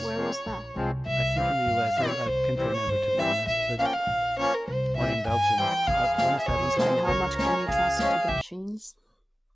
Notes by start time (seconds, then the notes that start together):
Already playing: F1 C#5
0.16 F3 G#3 C4
0.46 A#1
0.75 C2 F3 G#3 C4
1.06 C2 E5
1.36 E3 G3 C4 F5
1.66 G2
1.97 E3 G3 C4 C#5
2.26 C2 C5
2.57 E3 G3 C4 C5
2.74 C#5
2.87 G2 C5
3.16 E3 G3 C4 E5
3.47 A#1 E5
3.78 F3 A#3 C#4 F5
3.85 G5
3.93 F5
4.07 A#1
4.37 F3 A#3 C#4 C#5
4.54 A#4
4.68 C2 C5
4.97 E3 G3 C4 E5
5.27 G2 G#5
5.57 E3 G3 C4 G5
5.87 F2 G#4 F5, kick
6.16 F3 G#3 C4 F5, snare
6.39 E5
6.47 E2 C#5, kick
6.77 F3 G#3 C4 C5, snare
7.07 C#2 A#4 C#5, kick
7.38 F3 G#3 C#4 C#5, snare
7.67 C#2 G#4 F5, kick
7.99 F3 G#3 C#4 F5, snare
8.27 C2 G4 E5, kick